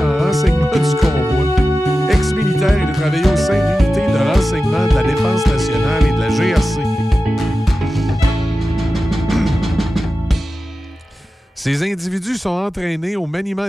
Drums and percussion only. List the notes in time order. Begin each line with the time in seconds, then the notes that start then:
0.19 open hi-hat
0.47 kick, closed hi-hat
0.73 clap, open hi-hat
1.02 kick, snare, clap, closed hi-hat
1.29 open hi-hat
1.57 kick, closed hi-hat
1.85 open hi-hat
2.13 kick, snare, clap, closed hi-hat
2.41 open hi-hat
2.69 kick, closed hi-hat
2.95 clap, open hi-hat
3.24 kick, snare, clap, closed hi-hat
3.51 open hi-hat
3.79 kick, closed hi-hat
4.08 open hi-hat
4.35 kick, snare, clap, closed hi-hat
4.63 open hi-hat
4.91 kick, closed hi-hat
5.17 clap, open hi-hat
5.45 kick, snare, clap, closed hi-hat
5.72 open hi-hat
6.01 kick, closed hi-hat
6.28 open hi-hat
6.57 kick, snare, clap, closed hi-hat
6.84 open hi-hat
7.11 kick, closed hi-hat
7.38 clap, open hi-hat
7.67 kick, snare, clap
7.81 high tom
7.95 mid tom
8.09 floor tom
8.22 kick, clap, crash
8.51 floor tom
8.60 snare
8.68 floor tom
8.77 snare
8.85 floor tom
8.94 snare
9.02 floor tom
9.11 snare
9.19 floor tom
9.28 snare
9.35 floor tom
9.45 snare
9.52 floor tom
9.62 snare
9.69 floor tom
9.78 snare
9.86 floor tom
9.95 snare
10.03 floor tom
10.31 kick, crash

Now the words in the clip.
en renseignement du convoi. Ex-militaire, il a travaillé au sein d'unités de renseignement de la Défense nationale et de la GRC. Ces individus sont entraînés au maniement